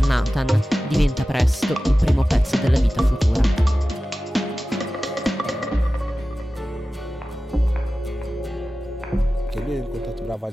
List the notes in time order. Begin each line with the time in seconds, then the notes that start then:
Already playing: G#1 G4 A#4 C5 D#5
0.03 open hi-hat, high woodblock, shaker
0.17 shaker
0.26 closed hi-hat, shaker
0.49 G#2, finger snap, open hi-hat, shaker
0.63 shaker
0.72 snare, closed hi-hat, shaker
0.94 D#1, finger snap, open hi-hat, shaker
1.08 shaker
1.17 closed hi-hat, shaker
1.40 C2, kick, open hi-hat, shaker
1.54 closed hi-hat, shaker
1.62 snare, closed hi-hat, shaker
1.76 finger snap, high woodblock
1.85 G#1, open hi-hat, shaker
1.99 shaker
2.08 C#2 F4 G#4 C5, kick, closed hi-hat, shaker
2.31 G#1, finger snap, open hi-hat, shaker
2.44 shaker
2.53 snare, closed hi-hat, shaker
2.67 kick
2.76 G#1, open hi-hat, shaker
2.90 shaker
2.99 G#1, closed hi-hat, high woodblock, shaker
3.21 kick, open hi-hat, shaker
3.35 G#1, closed hi-hat, shaker
3.44 snare, closed hi-hat, shaker
3.58 C#2, finger snap, kick
3.67 open hi-hat, high woodblock, shaker
3.81 shaker
3.90 C#5, closed hi-hat, shaker
4.12 finger snap, open hi-hat, shaker
4.26 shaker
4.35 snare, closed hi-hat, shaker
4.58 finger snap, open hi-hat, shaker
4.72 snare, shaker
4.81 cross-stick, closed hi-hat, shaker
4.94 cross-stick
5.03 cross-stick, open hi-hat, shaker
5.17 cross-stick, closed hi-hat, shaker
5.26 cross-stick, snare, closed hi-hat, shaker
5.40 cross-stick, high woodblock
5.49 cross-stick, open hi-hat, shaker
5.63 cross-stick, closed hi-hat, shaker
5.71 A#1 F4 G#4 C5 C#5
5.94 finger snap
7.22 finger snap
7.53 A#1
7.76 finger snap
8.22 finger snap
9.04 finger snap
9.12 D#1 G4 A#4
9.58 finger snap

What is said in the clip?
Nathan diventa presto il primo pezzo della vita futura. Perché lui ha incontrato brava